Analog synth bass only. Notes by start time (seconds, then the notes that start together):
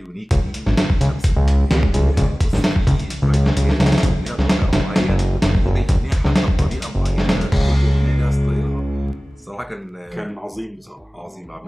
0.31 C#2
0.66 G#1
1.01 C#2
1.24 C#2
1.36 C#2
1.70 C#2
1.94 C#2
2.17 C#2
2.53 G#1
2.87 C#2
3.22 C#2
3.57 C#2
3.80 C#2
4.03 F#1
4.38 C#2
4.73 F#1
4.96 F#1
5.08 F#1
5.43 F#1
5.66 F#1
5.89 F#1
6.25 C#2
6.59 F#1
6.95 F#1
7.29 E1
7.52 C#2